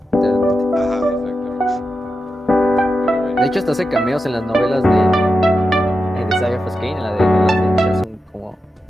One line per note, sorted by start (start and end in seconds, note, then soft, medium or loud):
0.13 2.45 B3 medium
0.13 2.45 D4 medium
0.13 2.45 G4 medium
0.43 0.54 D5 medium
0.73 0.94 E5 medium
1.02 1.13 D5 medium
1.60 1.72 F#5 medium
2.48 4.51 B3 medium
2.48 4.51 D4 medium
2.48 4.51 G4 medium
2.78 2.90 G5 medium
3.08 3.29 E5 medium
3.37 3.49 F#5 medium
3.96 4.07 E5 medium
4.55 4.84 B3 soft
4.55 4.83 D4 soft
4.55 4.84 G4 medium
4.55 4.66 D5 medium
4.84 7.15 F#2 medium
4.84 7.16 A3 medium
4.84 7.16 D4 medium
4.84 7.16 F#4 medium
5.13 5.25 D5 medium
5.43 5.64 E5 medium
5.72 5.84 D5 medium
6.31 6.43 F#5 medium
7.19 8.04 F#2 medium
7.19 8.04 A3 medium
7.19 8.04 D4 medium
7.19 8.04 F#4 medium
7.49 7.60 A5 medium
7.78 8.00 E5 medium